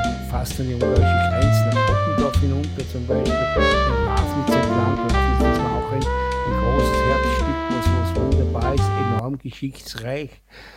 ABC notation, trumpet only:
X:1
M:4/4
L:1/8
Q:"Swing" 1/4=130
K:Gdor
V:1 name="Trumpet"
z3 c f e2 c | d2 z4 e ^c | (3d B G D E F F G G | [K:Ddor] A2 B2 c4 |
E4 z F G2 |]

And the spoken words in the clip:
fast an die ungarische Grenze nach Poppendorf hinunter zum Beispiel, der Lafnitz entlang. Lafnitz ist mir auch ein, ein großes Herzstück, was, was wunderbar ist, enorm geschichtsreich.